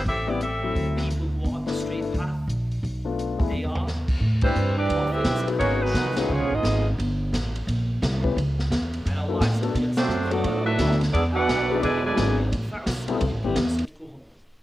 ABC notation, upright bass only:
X:1
M:4/4
L:1/8
Q:"Swing" 1/4=174
K:Ador
V:1 name="Upright bass" clef=bass
A,,,4 D,,4 | G,,,4 D,,2 _B,,,2 | B,,,3 _E,, =E,,4 | A,,2 G,,2 D,,2 B,,,2 |
_A,,,2 C,,2 (3^C,, B,,, ^G,,, G,,,2 | G,,,2 A,,,2 _B,,,2 C,,2 | ^C,,2 E,,2 F,,2 A,,2 | B,,2 F,,2 A,,2 D,,2 |
E,,2 B,,,2 E,,,2 ^G,,,2 | A,,, z B,,,2 (3C,, A,,, G,,, E,,2 |]